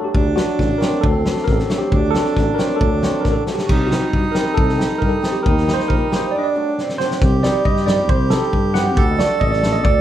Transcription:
0.00 0.20 F#3 medium
0.04 0.38 G4 medium
0.14 0.41 D2 medium
0.14 1.06 D4 loud
0.14 kick medium
0.35 0.79 F#3 medium
0.35 0.47 A3 soft
0.35 0.48 D4 medium
0.35 0.82 F#4 medium
0.35 snare medium
0.59 0.73 A1 medium
0.59 kick medium
0.59 snare soft
0.78 1.24 F#3 medium
0.78 0.92 A3 medium
0.78 0.92 C4 medium
0.78 1.03 A#4 medium
0.78 snare medium
1.01 1.30 D2 loud
1.01 1.96 C4 medium
1.01 1.48 A4 medium
1.01 kick medium
1.26 1.68 F#3 medium
1.26 1.37 A3 soft
1.26 1.37 D4 medium
1.26 snare medium
1.37 snare soft
1.44 1.61 A1 loud
1.44 1.58 A#4 medium
1.44 kick medium
1.44 snare soft
1.54 1.80 A4 medium
1.59 snare soft
1.70 2.13 F#3 medium
1.70 1.81 A3 medium
1.70 1.81 D4 medium
1.70 snare medium
1.78 2.14 G4 medium
1.92 2.19 D2 loud
1.92 3.44 D4 loud
1.92 kick medium
2.11 2.57 F#3 medium
2.11 2.58 A4 medium
2.11 snare medium
2.15 2.26 A3 medium
2.15 2.26 C4 medium
2.25 snare soft
2.36 2.49 A1 loud
2.36 kick medium
2.36 snare soft
2.55 3.01 F#3 medium
2.55 2.70 A3 medium
2.55 2.70 C4 medium
2.55 2.77 A#4 medium
2.59 snare medium
2.76 3.24 A4 medium
2.81 3.08 D2 medium
2.81 kick medium
3.03 3.45 F#3 medium
3.03 3.14 A3 medium
3.03 3.14 C4 medium
3.03 snare medium
3.21 3.33 A#4 medium
3.21 snare soft
3.25 3.38 A1 medium
3.25 kick medium
3.32 3.57 A4 medium
3.46 3.74 F#3 medium
3.46 3.58 A3 medium
3.46 3.58 D4 medium
3.46 snare medium
3.54 3.90 G4 medium
3.58 snare medium
3.64 3.70 F#4 medium
3.69 3.96 C2 medium
3.69 5.45 D#4 loud
3.69 kick medium
3.69 crash medium
3.87 4.33 G3 medium
3.87 4.35 F#4 medium
3.91 4.02 C4 soft
3.91 4.02 D#4 medium
3.91 snare medium
4.13 4.27 G2 medium
4.13 kick medium
4.31 4.77 G3 medium
4.31 4.46 C4 medium
4.31 4.46 D#4 medium
4.31 4.56 A#4 medium
4.31 snare medium
4.54 4.84 C2 medium
4.54 5.01 A4 medium
4.54 kick medium
4.69 snare soft
4.78 5.21 G3 medium
4.78 4.90 C4 medium
4.78 4.90 D#4 medium
4.78 snare medium
4.98 5.15 G2 medium
4.98 5.11 A#4 medium
4.98 kick medium
5.09 5.31 A4 medium
5.22 5.51 G3 medium
5.22 5.35 C4 medium
5.22 5.34 D#4 medium
5.22 snare medium
5.33 5.44 G4 medium
5.43 5.72 D#2 medium
5.43 6.37 D#4 loud
5.43 5.75 A#4 medium
5.43 kick medium
5.58 snare soft
5.67 6.11 G3 medium
5.67 5.79 A#3 medium
5.67 5.79 D#4 medium
5.67 snare medium
5.74 5.89 C5 loud
5.80 snare soft
5.88 6.03 A#1 medium
5.88 6.19 A#4 loud
5.88 kick medium
6.12 6.39 G3 medium
6.12 6.23 A#3 medium
6.12 6.23 D#4 medium
6.12 snare medium
6.16 6.31 C5 medium
6.31 6.80 D4 medium
6.31 6.39 D5 medium
6.39 6.47 D#5 medium
6.43 6.94 D5 medium
6.55 6.98 F#3 medium
6.55 6.67 A3 medium
6.55 6.67 D4 medium
6.78 7.02 C4 medium
6.78 snare soft
6.89 snare soft
6.98 7.27 F#3 medium
6.98 7.11 A3 medium
6.98 7.11 C4 medium
6.98 7.21 D4 medium
6.98 7.44 C5 loud
6.98 snare medium
7.11 snare medium
7.21 7.48 C2 loud
7.21 9.03 G4 loud
7.21 kick medium
7.21 snare soft
7.43 7.86 G3 medium
7.43 7.55 C4 medium
7.43 7.55 D#4 medium
7.43 7.66 D5 medium
7.43 snare medium
7.65 8.10 G2 medium
7.65 7.88 D#5 medium
7.65 kick medium
7.76 snare soft
7.86 8.31 G3 medium
7.86 7.99 C4 medium
7.86 7.99 D#4 medium
7.86 8.07 D5 medium
7.86 snare medium
8.09 8.35 C2 medium
8.09 8.30 C5 loud
8.09 kick medium
8.30 8.73 G3 medium
8.30 8.43 C4 medium
8.30 8.43 D#4 medium
8.30 8.76 A4 medium
8.30 snare medium
8.53 8.99 G2 medium
8.53 kick medium
8.74 9.02 G3 medium
8.74 8.86 C4 medium
8.74 8.86 D#4 medium
8.74 9.14 F#5 loud
8.74 snare medium
8.97 9.23 D2 loud
8.97 10.00 A4 loud
8.97 kick loud
9.11 9.18 D#5 medium
9.19 9.30 A3 medium
9.19 9.30 D4 medium
9.19 9.30 F#4 medium
9.19 9.42 D5 loud
9.19 snare medium
9.40 9.86 A1 loud
9.40 9.51 D#5 medium
9.40 kick medium
9.52 9.74 D5 medium
9.52 snare soft
9.62 9.73 A3 medium
9.62 9.74 D4 medium
9.62 9.74 A4 medium
9.62 snare medium
9.73 9.85 D#5 medium
9.84 10.00 D2 loud
9.84 10.00 D5 loud
9.84 kick loud

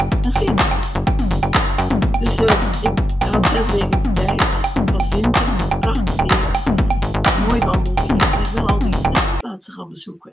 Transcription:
0.12 kick loud
0.12 closed hi-hat medium
0.24 closed hi-hat soft
0.36 0.46 F#1 loud
0.36 open hi-hat loud
0.36 low woodblock medium
0.48 0.58 F#1 medium
0.48 closed hi-hat soft
0.48 mid tom medium
0.59 kick loud
0.59 clap loud
0.59 closed hi-hat medium
0.71 0.81 F#1 medium
0.71 closed hi-hat soft
0.71 low woodblock soft
0.83 open hi-hat loud
0.95 1.05 F#1 medium
0.95 closed hi-hat soft
1.07 kick loud
1.07 closed hi-hat medium
1.07 low woodblock soft
1.19 open hi-hat medium
1.19 mid tom medium
1.31 1.41 F#1 medium
1.31 open hi-hat loud
1.43 1.53 F#1 medium
1.43 closed hi-hat soft
1.43 low woodblock medium
1.55 kick loud
1.55 clap loud
1.55 closed hi-hat medium
1.67 closed hi-hat soft
1.78 1.89 F#2 loud
1.78 open hi-hat loud
1.78 low woodblock soft
1.90 2.00 F#1 medium
1.90 closed hi-hat medium
1.90 mid tom medium
2.02 kick loud
2.02 closed hi-hat medium
2.14 closed hi-hat soft
2.14 low woodblock medium
2.26 2.36 F#1 loud
2.26 open hi-hat loud
2.38 2.48 F#1 medium
2.38 closed hi-hat soft
2.50 kick loud
2.50 clap loud
2.50 closed hi-hat medium
2.50 low woodblock medium
2.62 2.72 F#1 medium
2.62 closed hi-hat soft
2.62 mid tom medium
2.74 open hi-hat loud
2.86 2.96 F#1 medium
2.86 closed hi-hat soft
2.86 low woodblock medium
2.97 kick loud
2.97 closed hi-hat medium
3.09 closed hi-hat soft
3.21 3.31 B1 loud
3.21 open hi-hat loud
3.21 low woodblock medium
3.33 3.43 B1 medium
3.33 closed hi-hat soft
3.33 mid tom medium
3.45 kick loud
3.45 clap loud
3.45 closed hi-hat medium
3.57 closed hi-hat soft
3.57 low woodblock medium
3.69 3.79 F#1 loud
3.69 open hi-hat loud
3.81 3.91 F#1 medium
3.81 closed hi-hat medium
3.93 kick loud
3.93 closed hi-hat medium
3.93 low woodblock medium
4.05 closed hi-hat soft
4.05 mid tom loud
4.17 4.27 F#1 loud
4.17 open hi-hat loud
4.29 4.39 F#1 medium
4.29 closed hi-hat soft
4.29 low woodblock medium
4.40 kick loud
4.40 clap loud
4.40 closed hi-hat medium
4.52 4.62 F#1 medium
4.52 closed hi-hat soft
4.64 open hi-hat loud
4.64 low woodblock medium
4.76 4.86 F#1 medium
4.76 closed hi-hat soft
4.76 mid tom medium
4.88 kick loud
4.88 closed hi-hat medium
5.00 open hi-hat medium
5.00 low woodblock medium
5.12 5.22 E1 medium
5.12 open hi-hat loud
5.24 5.34 B1 medium
5.24 closed hi-hat soft
5.36 kick loud
5.36 clap loud
5.36 closed hi-hat medium
5.36 low woodblock medium
5.48 closed hi-hat soft
5.48 mid tom medium
5.59 5.70 F#1 loud
5.59 open hi-hat loud
5.71 5.81 F#1 medium
5.71 closed hi-hat medium
5.71 low woodblock medium
5.83 kick loud
5.83 closed hi-hat medium
5.83 low woodblock medium
5.95 closed hi-hat soft
5.95 mid tom loud
6.07 6.17 D#1 loud
6.07 open hi-hat loud
6.19 6.29 D#1 medium
6.19 closed hi-hat soft
6.19 low woodblock medium
6.31 kick loud
6.31 clap loud
6.31 closed hi-hat medium
6.43 6.53 D#1 medium
6.43 closed hi-hat soft
6.55 open hi-hat loud
6.55 low woodblock medium
6.67 6.77 D#1 medium
6.67 closed hi-hat soft
6.67 mid tom loud
6.78 kick loud
6.78 closed hi-hat medium
6.90 closed hi-hat soft
6.90 low woodblock medium
7.02 7.12 G#1 medium
7.02 open hi-hat loud
7.14 7.24 G#1 medium
7.14 closed hi-hat soft
7.26 kick loud
7.26 clap loud
7.26 closed hi-hat medium
7.26 low woodblock medium
7.38 closed hi-hat soft
7.38 mid tom medium
7.50 7.60 D#1 loud
7.50 open hi-hat loud
7.62 7.72 D#1 medium
7.62 closed hi-hat soft
7.62 low woodblock medium
7.74 kick loud
7.74 closed hi-hat medium
7.86 closed hi-hat soft
7.97 8.08 D#1 loud
7.97 open hi-hat loud
7.97 low woodblock medium
8.09 8.19 D#1 medium
8.09 closed hi-hat soft
8.09 mid tom loud
8.21 kick loud
8.21 clap loud
8.21 closed hi-hat medium
8.33 8.43 D#1 medium
8.33 closed hi-hat soft
8.33 low woodblock medium
8.45 open hi-hat loud
8.57 8.67 D#1 medium
8.57 closed hi-hat soft
8.69 kick loud
8.69 closed hi-hat medium
8.69 low woodblock medium
8.81 open hi-hat medium
8.81 mid tom loud
8.93 9.03 D#1 medium
8.93 open hi-hat loud
9.05 9.15 D#1 medium
9.05 closed hi-hat soft
9.05 low woodblock medium
9.16 kick loud
9.16 clap loud
9.16 closed hi-hat medium
9.29 closed hi-hat soft

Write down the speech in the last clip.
Een gids. Hmm. Dus uh, ik, had zes weken de tijd. Het was winter, prachtig weer, mooi wandelweer. En ik ben al die tempelplaatsen gaan bezoeken.